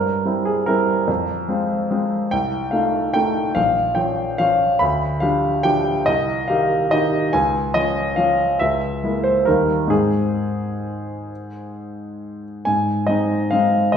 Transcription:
grand piano
Already playing: G2 A#4
0.25 G3 C4 E4
0.45 G#4
0.66 G3 C4 E4 A#4
1.08 F2
1.48 G#3 C4 F4
1.90 G#3 C4 F4
2.31 C2 G5
2.71 A3 D#4 F4 F5
3.14 A3 D#4 F4 G5
3.55 A#1 F5
3.95 F3 C#4 F4 G5
4.38 F3 C#4 F4 F5
4.79 D2 B5
5.20 F3 D4 G4 F5
5.63 F3 D4 G4 G5
6.06 C2 D#5
6.48 D#3 D#4 G4 F5
6.91 D#3 D#4 G4 D#5
7.33 C#2 G#5
7.74 F3 C#4 F4 D#5
8.16 F3 C#4 F4 F5
8.59 C#2 E5
9.04 G#3 A#3 E4
9.24 C5
9.45 D#2 G3 A#3 D#4 A#4
9.87 G#2 G#3 C4 D#4 G#4
12.65 G#2 G#5
13.07 G#3 C4 D#4 D#5
13.51 G#3 C4 D#4 F5
13.92 D#2 D#5

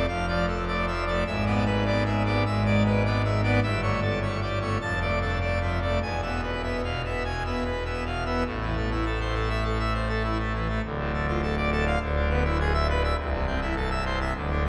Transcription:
pipe organ
0.08 F1 F2 F5
0.28 F3 D5
0.47 A4
0.68 A3 D5
0.87 F3 E5
1.07 A3 D5
1.26 G#1 G#2 E5
1.46 B3 D5
1.66 B4
1.85 B3 D5
2.05 G#3 E5
2.25 B3 D5
2.46 G#1 G#2 E5
2.66 G#3 D5
2.86 B4
3.05 B3 D5
3.24 G#3 E5
3.43 B3 D5
3.63 G1 G2 E5
3.82 A3 C#5
4.02 A4
4.22 A3 C#5
4.41 G3 D5
4.61 A3 C#5
4.81 F1 F2 A5
5.01 A3 D5
5.21 D4 A4
5.41 A3 D5
5.61 F3 E5
5.81 A3 D5
6.02 E1 E2 G#5
6.22 B3 E5
6.43 B4
6.63 B3 E5
6.84 B2 F5
7.05 B3 E5
7.24 B2 G#5
7.45 B3 E5
7.65 B4
7.85 B3 E5
8.06 B2 F5
8.25 B3 E5
8.46 A1 A2
8.61 E3
8.76 A3
8.91 E4
9.06 A4
9.21 C5
9.35 A4
9.50 E5
9.64 A4
9.79 E5
9.94 C5
10.09 A4
10.24 E4
10.39 A3
10.54 E3
10.69 A3
10.84 D1 D2
10.99 A2
11.13 A3
11.28 F4
11.43 A4
11.57 D5
11.72 A4
11.87 F5
12.00 D1 D2
12.16 D3
12.30 B3
12.45 E4
12.60 G#4
12.74 E5
12.89 B4
13.04 E5
13.18 C1 C2
13.33 C3
13.47 C4
13.61 E4
13.76 A4
13.91 E5
14.06 C5
14.21 E5
14.35 D1 D2
14.50 D3

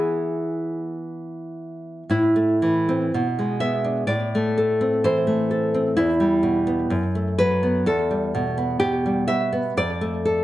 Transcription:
nylon-string guitar
Already playing: E3 B3 E4 G#4
2.10 A2 E4
2.36 A3
2.62 E3
2.89 C4
3.14 B2
3.39 G#3
3.60 B3 E5
3.84 D4
4.07 A2 D5
4.35 A3
4.58 A4
4.81 C4
5.04 E3 C5
5.27 A3
5.51 A4
5.74 C4
5.97 E2 E4
6.20 G3
6.43 B2
6.67 B3
6.90 F#2
7.15 A3
7.38 F#3 B4
7.63 B3
7.86 E2 A4
8.11 G3
8.35 B2
8.58 B3
8.80 B2 G4
9.06 G3
9.28 B2 E5
9.53 B3
9.77 F2 D5
10.01 A3
10.25 A4

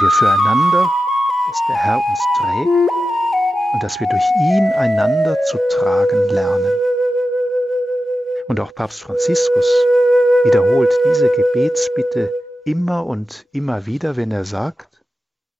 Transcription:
flute
0.00 D#6
0.39 C#6
0.85 B5
1.08 C#6
1.30 B5
1.53 A#5
1.75 G#5
2.20 B5
2.43 A#5
2.64 F4
2.89 B5
3.09 A#5
3.33 F#5
3.55 G#5
4.01 F#5
4.50 E5
5.01 D#5
5.29 C#5
5.55 B4
9.08 B4

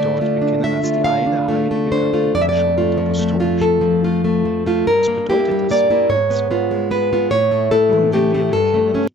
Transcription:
nylon-string guitar
Already playing: D3 A3 D5
0.21 A3 F4
0.42 D4
0.64 A3 E5
0.83 A3 F4
1.04 F5
1.26 D4
1.48 A3 F4
1.71 A3
1.92 D4 C5
2.13 A3 F4
2.35 F2 D5
2.41 E5
2.49 D5
2.57 A3
2.78 A3 F4
2.98 F3
3.19 A3
3.40 A3 F4
3.62 A4
3.81 F3
4.04 A3 F4
4.24 A3
4.45 F3
4.66 A3 F4
4.87 G2 A#4
5.08 A#3
5.29 A#3 E4 G4
5.51 G3
5.71 A#3 D5
5.90 A#3 E4
6.09 G#2 C#5
6.30 B3
6.51 B3 F4
6.71 G#3
6.91 B3 B4
7.13 B3 F4
7.31 A2 C#5
7.51 A3
7.71 A3 E4 A4
7.93 E3
8.13 A3 G4
8.34 A3 E4
8.53 G2 A4
8.74 A3
8.94 A3 C#4

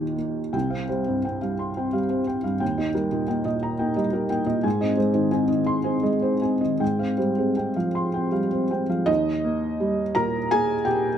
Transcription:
felt piano
Already playing: D#2 A#2 D#3 A#3 G4 G5
0.16 A#3
0.53 C2 G5
0.70 C4 F5
0.89 G3 C5
1.07 G2 C4
1.24 C4 G5
1.42 G2 F5
1.59 C6
1.77 C4 G5
1.93 G3 F5
2.09 C4 C5
2.27 C4 G5
2.44 G2 F5
2.60 D#2 G5
2.78 A#3 D#4 D#5
2.94 G3 A#4
3.11 A#2 A#3 D#4
3.28 A#3 D#4 G5
3.45 A#2 D#5
3.63 A#5
3.79 A#3 D#4 G5
3.96 G3 D#5
4.13 A#3 D#4 A#4
4.30 A#3 D#4 G5
4.46 A#2 D#5
4.63 G#2 G#5
4.81 C4 D#4 D#5
4.97 G#3 C5
5.13 D#3 C4 D#4
5.31 C4 D#4 G#5
5.48 D#3 D#5
5.66 C6
5.84 C4 D#4 G#5
6.03 G#3 D#5
6.22 C4 D#4 C5
6.42 C4 D#4 G#5
6.61 D#3 D#5
6.80 G#2 G5
6.99 C4 F5
7.17 G3 C5
7.38 G#3 C4
7.57 C4 G5
7.76 F3 F5
7.95 C6
8.14 C4 G5
8.32 G3 F5
8.52 C4 C5
8.71 C4 G5
8.89 F3 F5
9.06 D#2 D#4 D#5
9.44 A#3
9.80 G3
10.15 A#2 A#4 A#5
10.51 A#3 G#4 G#5
10.85 A#2 G4 G5

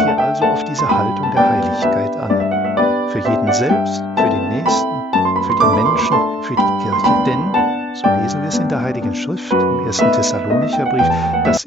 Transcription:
upright piano
Already playing: A3 D4 A4
0.08 A5
0.18 E5 G5
0.42 A3 D4 A4 F#5 A5
0.79 C6
0.89 G2 G5 B5
1.23 A5
1.37 B3 D4 G4 D5 G5
1.82 B3 D4 G4 B4 E5
2.30 G2 D5
2.40 E5
2.51 F#5
2.65 E5
2.77 B3 D4 G4 B4 D5
3.25 B3 D4 G4 C5 E5
3.47 D5 F#5
3.69 G2 E5 G5
4.17 C4 E4 A4 E5 A5
4.66 C4 E4 A4 G5 B5
5.13 F#2 A5
5.25 C6
5.36 B5
5.50 C6
5.60 A3 D4 A4 D6
5.73 B5
5.86 C6
5.98 B5
6.12 A3 D4 A4 A5 C6
6.57 G2 G5 B5
6.92 C6
7.04 B3 D4 G5 B5
7.54 B3 D4 F#5 A5
8.04 G2 D5 G5
8.53 B3 D4
9.02 B3 D4
9.51 F#2 F#4 B4
9.99 A3 B3 D#4 B4 E5
10.50 A3 B3 D#4 D#5
10.61 E5
10.73 G5
10.86 F#5
10.99 E2 G5
11.10 A5
11.22 G5
11.33 F#5
11.45 G3 B3 E4 E5

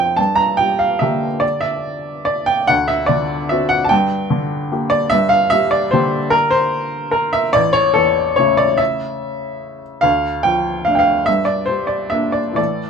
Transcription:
upright piano
Already playing: F2 F3 C4 A4 F5 G5
0.16 G2 A5
0.36 A#5
0.57 G3 G5
0.79 F5
0.99 D3 A#3 G4 E5
1.40 D5
1.61 E5
2.25 D5
2.46 G5
2.67 D2 F#5
2.88 E5
3.06 D3 D5
3.49 C4 F#4 E5
3.69 F#5
3.84 A5
3.89 G2 G5
4.30 D3
4.72 A#3 G4
4.90 D5
5.10 G2 E5
5.29 F5
5.50 G3 E5
5.71 D5
5.91 D3 A#3 G4 C5
6.30 A#4
6.51 C5
7.11 A#4
7.33 E5
7.53 A1 D5
7.73 C#5
7.94 E2 A4
8.36 C#3 A3 E4 C#5
8.57 D5
8.78 E5
10.01 D2 F5
10.43 F3 G5
10.85 A3 D4 F5
10.95 F5 G5
11.26 G2 E5
11.45 D5
11.66 G3 C5
11.87 D5
12.10 A#3 D4 E5
12.32 D5
12.53 A2 E3 A3 D5
12.57 A4

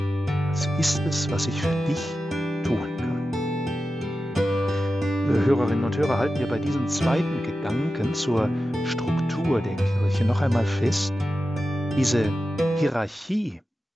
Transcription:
steel-string acoustic guitar
Already playing: G2 G3 D4 G4 B4
0.27 D3
0.61 D5
0.95 G4
1.29 G3
1.63 E3 B4
1.97 G4
2.31 D4
2.65 G3
2.98 B2
3.33 A4
3.67 G4
4.01 G3
4.35 G2 G3 D4 G4 B4
4.68 G4
5.01 D4
5.35 G3
5.68 D3
6.03 D5
6.35 G4
6.66 G3
7.00 E3 G3 D4 G4 B4
7.70 D4
8.04 G3
8.37 B2
8.74 A4
9.07 E3
9.44 F#3
9.78 G2 B4
10.14 G4
10.51 D4
10.86 G3
11.20 D3
11.56 D5
11.91 G4
12.24 G3
12.58 E3 B4

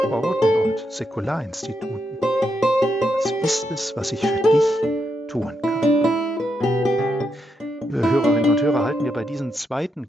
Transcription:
steel-string acoustic guitar
0.03 A2 G4
0.23 C5
0.42 C#4 A4
0.65 A3
1.24 E2
1.63 G4
1.82 A3 G4
2.22 G4 C5
2.42 A2 G4
2.62 C5
2.82 C#4 G4
3.02 A3 C5
3.25 G4
3.42 C#4 A4
3.62 E2
4.01 G4
4.22 A3 G4
4.44 A4
4.83 E2 D4
5.42 G#3
5.64 E4
5.82 G#3 D4
6.01 E2 E4
6.40 B4
6.60 B2 G4
6.85 G4
6.98 C#3
7.20 D3
7.60 D4
7.81 D4
8.03 E4
8.24 D4
8.40 A2
8.44 D4
8.80 C5
9.00 D4

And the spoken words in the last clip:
Orden und Säkularinstituten. Was ist es, was ich für dich tun kann? Hörerinnen und Hörer, halten wir bei diesen zweiten